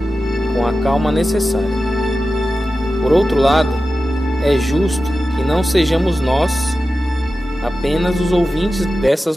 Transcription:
Already playing: sub bass A1, ambient pad A3 B3 C4 G4, synth texture A4 A5
3.51 sub bass C2, ambient pad A#3 D4 D#4
7.28 sub bass E1, ambient pad G3 E4 F#4, synth texture A4 A5

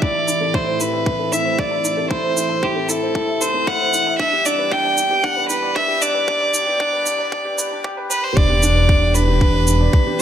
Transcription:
Already playing: analog synth pad E3 G4
0.02 analog synth pad A2 C4, felt piano E4, violin D5, kick
0.15 felt piano E5
0.28 felt piano E4, shaker
0.41 felt piano A4
0.54 felt piano E4, violin C5, kick
0.67 felt piano C5
0.80 felt piano E4, violin B4, shaker
0.93 felt piano E5
1.06 felt piano E4, kick
1.19 felt piano A4
1.32 felt piano E4, violin E5, shaker
1.45 felt piano C5
1.59 violin D5, kick
1.71 felt piano E5
1.84 felt piano E4, shaker
1.97 felt piano A4
2.10 felt piano E4, violin C5, kick
2.23 felt piano C5
2.36 felt piano E4, shaker
2.49 felt piano E5
2.63 felt piano E4, violin G4, kick
2.76 felt piano A4
2.89 felt piano E4, violin A4, shaker
3.02 felt piano C5
3.15 felt piano E4, kick
3.28 felt piano E5
3.41 felt piano E4, violin C5, shaker
3.54 felt piano A4
3.67 felt piano E4, violin F#5, kick
3.80 felt piano C5
3.93 felt piano E4, shaker
4.07 felt piano E5
4.19 analog synth pad G2 E3 B3 G4, felt piano D4, violin E5, kick
4.33 felt piano G4
4.45 felt piano D4, violin D5, shaker
4.59 felt piano B4
4.72 felt piano D4, violin G5, kick
4.85 felt piano D5
4.97 felt piano D4, shaker
5.11 felt piano G4
5.24 felt piano D4, violin F#5, kick
5.36 felt piano B4
5.49 felt piano D4, violin B4, shaker
5.62 felt piano D5
5.75 felt piano D4, violin E5, kick
5.88 felt piano G4
6.01 felt piano D4, violin D5, shaker
6.14 felt piano B4
6.27 felt piano D4, kick
6.41 felt piano D5
6.54 felt piano D4, shaker
6.67 felt piano G4
6.80 felt piano D4, kick
6.93 felt piano B4
7.06 felt piano D4, shaker
7.19 felt piano D5
7.32 felt piano D4, kick
7.45 felt piano G4
7.58 felt piano B4, shaker
7.71 felt piano D4
7.84 felt piano G4, kick
7.97 felt piano B4
8.10 felt piano B4, violin B4, shaker
8.23 felt piano B4, violin C5
8.36 detuned saw bass E1, analog synth pad E3 B3 D4 G4, felt piano D4, violin D5, kick
8.50 felt piano G4
8.63 felt piano D4, shaker
8.76 felt piano B4
8.89 felt piano D4, kick
9.02 felt piano D5
9.15 felt piano D4, violin B4, shaker
9.29 felt piano G4
9.41 felt piano D4, kick
9.54 felt piano B4
9.67 felt piano D4, shaker
9.81 felt piano D5
9.93 felt piano D4, kick
10.07 felt piano G4

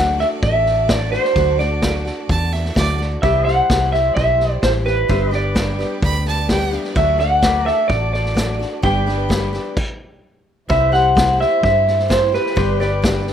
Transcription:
Already playing: fingered electric bass D2, steel-string acoustic guitar F#3 A3 D4, violin section F#4 A4 D5, clean electric guitar F#5
0.00 steel-string acoustic guitar F#4
0.18 steel-string acoustic guitar A3 D4 F#4, clean electric guitar E5, snare
0.42 fingered electric bass A1, clean electric guitar E5, kick, snare
0.66 snare
0.88 steel-string acoustic guitar F#3 A3 D4 F#4, clean electric guitar D5, kick, snare, hi-hat pedal
1.12 steel-string acoustic guitar A3 D4 F#4, clean electric guitar C5, snare
1.24 snare
1.36 fingered electric bass D2, steel-string acoustic guitar D3 F#3 A3 D4 F#4, kick, snare
1.59 steel-string acoustic guitar A3 D4 F#4, clean electric guitar D5, snare
1.82 steel-string acoustic guitar F#3 A3 D4 F#4, kick, snare, hi-hat pedal
2.05 steel-string acoustic guitar A3 D4 F#4, snare
2.29 fingered electric bass E2, fiddle A5, kick, snare
2.52 fiddle E5, snare
2.65 snare
2.75 fingered electric bass D2, steel-string acoustic guitar F#3 A3 D4 F#4, fiddle D5, kick, snare, hi-hat pedal
2.99 steel-string acoustic guitar A3 D4 F#4, snare
3.22 fingered electric bass C2, steel-string acoustic guitar C3 E3 G3 E4 G4, violin section E4 G4 C5, pedal steel guitar B4 D5, clean electric guitar E5, kick, snare
3.43 steel-string acoustic guitar E4 G4, pedal steel guitar C5, clean electric guitar F#5
3.48 steel-string acoustic guitar G3, pedal steel guitar E5, snare
3.69 fingered electric bass C2, steel-string acoustic guitar E3 G3 E4 G4, kick, snare, hi-hat pedal
3.92 steel-string acoustic guitar G3 E4 G4, clean electric guitar E5, snare
4.15 fingered electric bass B1, clean electric guitar E5, kick, snare
4.40 snare
4.62 fingered electric bass A1, steel-string acoustic guitar E3 G3 E4 G4, clean electric guitar C5, kick, snare, hi-hat pedal
4.85 steel-string acoustic guitar G3 E4 G4, clean electric guitar B4, snare
5.08 fingered electric bass G1, steel-string acoustic guitar G2 D3 G3 B3 D4 G4, violin section G3 G4 B4 D5, pedal steel guitar C5 E5, kick, snare
5.30 steel-string acoustic guitar G3 B3 D4 G4, pedal steel guitar B4, snare
5.35 clean electric guitar D5, pedal steel guitar D5
5.55 steel-string acoustic guitar G3 B3 D4 G4, kick, snare, hi-hat pedal
5.79 steel-string acoustic guitar G3 B3 D4 G4, snare
6.02 fingered electric bass D2, fiddle B5, kick, snare
6.26 fiddle A5, snare
6.49 steel-string acoustic guitar G3 B3 D4 G4, fiddle G5, kick, snare, hi-hat pedal
6.72 steel-string acoustic guitar G3 B3 D4 G4, snare
6.84 snare
6.95 fingered electric bass D2, steel-string acoustic guitar D3 F#3 A3 D4 F#4, violin section F#4 A4, clean electric guitar E5, kick, snare
7.18 steel-string acoustic guitar A3 D4 F#4, clean electric guitar F#5, snare
7.42 steel-string acoustic guitar F#3 A3 D4 F#4, pedal steel guitar B4 D5, kick, snare, hi-hat pedal
7.66 steel-string acoustic guitar A3 D4 F#4, pedal steel guitar A4, clean electric guitar E5, snare
7.88 fingered electric bass A1, clean electric guitar D5, kick, snare
8.13 clean electric guitar D5, snare
8.25 snare
8.34 steel-string acoustic guitar F#3 A3 D4 F#4, kick, snare, hi-hat pedal
8.59 steel-string acoustic guitar A3 D4 F#4, snare
8.82 fingered electric bass G1, steel-string acoustic guitar G2 D3 G3 B3 D4 G4, violin section G3 G4 B4 D5, pedal steel guitar B4 D5, clean electric guitar G5, kick, snare
9.06 steel-string acoustic guitar G3 B3 D4 G4, snare
9.29 steel-string acoustic guitar G3 B3 D4 G4, kick, snare, hi-hat pedal
9.53 steel-string acoustic guitar G3 B3 D4 G4, snare
9.77 kick, crash
10.69 fingered electric bass C2, steel-string acoustic guitar C3 G3 C4 E4 G4, violin section E4 G4 C5, pedal steel guitar B4 E5, clean electric guitar E5, kick, snare
10.90 steel-string acoustic guitar C4 E4 G4, pedal steel guitar C5, clean electric guitar F#5, snare
11.15 steel-string acoustic guitar G3 C4 E4 G4, kick, snare, hi-hat pedal
11.38 steel-string acoustic guitar C4 E4 G4, clean electric guitar E5, snare
11.63 fingered electric bass G2, clean electric guitar E5, kick, snare
11.87 snare
11.99 snare
12.08 steel-string acoustic guitar G3 C4 E4 G4, clean electric guitar C5, kick, snare, hi-hat pedal
12.32 steel-string acoustic guitar C4 E4 G4, clean electric guitar B4, snare
12.46 snare
12.55 fingered electric bass G1, steel-string acoustic guitar G2 D3 G3 B3 D4 G4, violin section G3 B4 D5, pedal steel guitar C5 D5, kick, snare
12.77 steel-string acoustic guitar B3 D4 G4, pedal steel guitar B4, clean electric guitar D5, snare
12.82 steel-string acoustic guitar G3
13.02 steel-string acoustic guitar G3 B3 D4 G4, kick, snare, hi-hat pedal
13.27 steel-string acoustic guitar G3 B3 D4 G4, snare

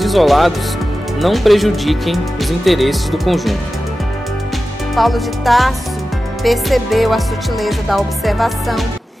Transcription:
Already playing: electric grand piano F#3 A3 D4 A4, string section D4 F#4 A4, analog synth lead F#4
0.02 picked electric bass G1, closed hi-hat
0.15 closed hi-hat
0.28 picked electric bass G1, kick, snare, closed hi-hat
0.42 closed hi-hat
0.55 picked electric bass G1, electric grand piano F#3 A3 D4 A4, analog synth lead D4, closed hi-hat
0.68 closed hi-hat
0.81 picked electric bass G1, kick, closed hi-hat
0.95 closed hi-hat
1.08 picked electric bass G1, closed hi-hat
1.21 closed hi-hat
1.34 picked electric bass G1, kick, snare, closed hi-hat
1.48 closed hi-hat
1.61 picked electric bass G1, analog synth lead D4, closed hi-hat
1.74 closed hi-hat
1.87 picked electric bass G1, string section F#3 B3, electric grand piano F#3 B3 D4 B4, analog synth lead F#4, kick, closed hi-hat
2.01 snare, closed hi-hat
2.14 picked electric bass G1, closed hi-hat
2.27 closed hi-hat
2.41 picked electric bass G1, analog synth lead F#4, kick, snare, closed hi-hat
2.54 closed hi-hat
2.67 picked electric bass G1, electric grand piano F#3 B3 D4 B4, closed hi-hat
2.81 closed hi-hat
2.94 picked electric bass G1, kick, closed hi-hat
3.07 closed hi-hat
3.20 picked electric bass G1, kick, closed hi-hat
3.34 closed hi-hat
3.47 picked electric bass D2, electric grand piano F#3 B3 D4 D5, kick, snare, closed hi-hat
3.60 closed hi-hat
3.73 picked electric bass D2, analog synth lead G4, closed hi-hat
3.87 analog synth lead A4, closed hi-hat
4.00 picked electric bass G1, electric grand piano B3 D4 G4 D5, string section B3, analog synth lead G4, kick, closed hi-hat
4.13 closed hi-hat
4.27 picked electric bass G1, closed hi-hat
4.40 closed hi-hat
4.53 picked electric bass G1, kick, snare, closed hi-hat
4.66 closed hi-hat
4.80 picked electric bass G1, electric grand piano B3 D4 G4 D5, analog synth lead D4, closed hi-hat
4.93 closed hi-hat
5.06 picked electric bass G1, kick, closed hi-hat
5.19 closed hi-hat
5.33 picked electric bass G1, closed hi-hat
5.46 closed hi-hat
5.59 picked electric bass D2, kick, snare, closed hi-hat
5.73 closed hi-hat
5.86 picked electric bass D2, analog synth lead F#4, closed hi-hat
5.99 closed hi-hat
6.12 picked electric bass G1, electric grand piano G3 C4 E4 C5, string section C4 E4, analog synth lead G4, kick, closed hi-hat
6.26 closed hi-hat
6.39 picked electric bass G1, closed hi-hat
6.52 closed hi-hat
6.65 picked electric bass G1, analog synth lead G4, kick, snare, closed hi-hat
6.79 closed hi-hat
6.92 picked electric bass G1, electric grand piano G3 C4 E4 C5, closed hi-hat
7.05 closed hi-hat
7.18 picked electric bass G1, kick, closed hi-hat
7.32 closed hi-hat
7.45 picked electric bass G1, kick, closed hi-hat
7.58 closed hi-hat
7.72 picked electric bass D2, kick, snare, closed hi-hat
7.85 closed hi-hat
7.98 picked electric bass D2, closed hi-hat
8.12 closed hi-hat
8.25 picked electric bass G1, electric grand piano F#3 A3 D4 A4, string section D4 F#4 A4, kick, closed hi-hat
8.38 closed hi-hat
8.51 picked electric bass G1, closed hi-hat
8.65 closed hi-hat
8.78 picked electric bass G1, analog synth lead F#4, kick, snare, closed hi-hat
8.91 closed hi-hat

